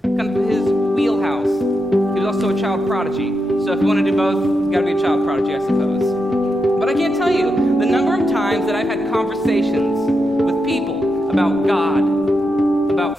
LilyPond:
<<
  \new Staff \with { instrumentName = "Handpan" } { \time 6/8 \key g \lydian \tempo 4. = 64 b8 g'16 d'16 g'8 d'8 r16 g'16 b8 | g'8 r16 b8 r16 g'8 d'8 g'8 | d'8 g'8 d'8 g'8 d'8 g'8 | b8 g'8 b8 g'8 d'8 fis'8 |
cis'8 fis'8 e'8 a'8 e'8 a'8 | cis'8 a'8 cis'8 a'8 e'8 g'8 | d'8 g'8 d'8 g'8 d'8 g'8 | }
  \new Staff \with { instrumentName = "Handpan" } { \clef bass \time 6/8 \key g \lydian g2. | g2. | g2. | g2. |
a2. | a2. | g2. | }
>>